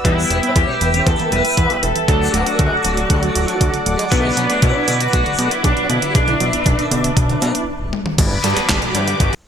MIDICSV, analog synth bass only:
0, 0, Header, 1, 2, 480
1, 0, Start_track
1, 0, Tempo, 508475
1, 46, Time_signature, 4, 2, 24, 8
1, 8825, End_track
2, 0, Start_track
2, 0, Title_t, "Analog synth bass"
2, 0, Program_c, 0, 38
2, 46, Note_on_c, 0, 40, 99
2, 236, Note_off_c, 0, 40, 0
2, 285, Note_on_c, 0, 28, 77
2, 381, Note_off_c, 0, 28, 0
2, 526, Note_on_c, 0, 40, 102
2, 621, Note_off_c, 0, 40, 0
2, 766, Note_on_c, 0, 28, 90
2, 956, Note_off_c, 0, 28, 0
2, 1006, Note_on_c, 0, 40, 91
2, 1101, Note_off_c, 0, 40, 0
2, 1247, Note_on_c, 0, 28, 100
2, 1342, Note_off_c, 0, 28, 0
2, 1486, Note_on_c, 0, 40, 101
2, 1581, Note_off_c, 0, 40, 0
2, 1726, Note_on_c, 0, 28, 94
2, 1821, Note_off_c, 0, 28, 0
2, 1967, Note_on_c, 0, 38, 102
2, 2157, Note_off_c, 0, 38, 0
2, 2206, Note_on_c, 0, 26, 80
2, 2301, Note_off_c, 0, 26, 0
2, 2447, Note_on_c, 0, 38, 102
2, 2542, Note_off_c, 0, 38, 0
2, 2689, Note_on_c, 0, 26, 89
2, 2877, Note_off_c, 0, 26, 0
2, 2927, Note_on_c, 0, 38, 80
2, 3116, Note_off_c, 0, 38, 0
2, 3168, Note_on_c, 0, 26, 84
2, 3262, Note_off_c, 0, 26, 0
2, 3407, Note_on_c, 0, 38, 90
2, 3501, Note_off_c, 0, 38, 0
2, 3647, Note_on_c, 0, 26, 89
2, 3742, Note_off_c, 0, 26, 0
2, 3886, Note_on_c, 0, 35, 100
2, 4076, Note_off_c, 0, 35, 0
2, 4126, Note_on_c, 0, 47, 80
2, 4221, Note_off_c, 0, 47, 0
2, 4366, Note_on_c, 0, 35, 106
2, 4461, Note_off_c, 0, 35, 0
2, 4605, Note_on_c, 0, 47, 91
2, 4796, Note_off_c, 0, 47, 0
2, 4847, Note_on_c, 0, 35, 89
2, 4941, Note_off_c, 0, 35, 0
2, 5085, Note_on_c, 0, 47, 101
2, 5181, Note_off_c, 0, 47, 0
2, 5326, Note_on_c, 0, 35, 100
2, 5421, Note_off_c, 0, 35, 0
2, 5566, Note_on_c, 0, 47, 94
2, 5661, Note_off_c, 0, 47, 0
2, 5806, Note_on_c, 0, 35, 105
2, 5996, Note_off_c, 0, 35, 0
2, 6045, Note_on_c, 0, 47, 80
2, 6141, Note_off_c, 0, 47, 0
2, 6286, Note_on_c, 0, 35, 101
2, 6381, Note_off_c, 0, 35, 0
2, 6525, Note_on_c, 0, 47, 88
2, 6716, Note_off_c, 0, 47, 0
2, 6765, Note_on_c, 0, 35, 83
2, 6956, Note_off_c, 0, 35, 0
2, 7004, Note_on_c, 0, 47, 109
2, 7100, Note_off_c, 0, 47, 0
2, 7725, Note_on_c, 0, 31, 108
2, 7916, Note_off_c, 0, 31, 0
2, 7966, Note_on_c, 0, 43, 80
2, 8061, Note_off_c, 0, 43, 0
2, 8206, Note_on_c, 0, 31, 106
2, 8301, Note_off_c, 0, 31, 0
2, 8446, Note_on_c, 0, 43, 94
2, 8636, Note_off_c, 0, 43, 0
2, 8686, Note_on_c, 0, 31, 100
2, 8781, Note_off_c, 0, 31, 0
2, 8825, End_track
0, 0, End_of_file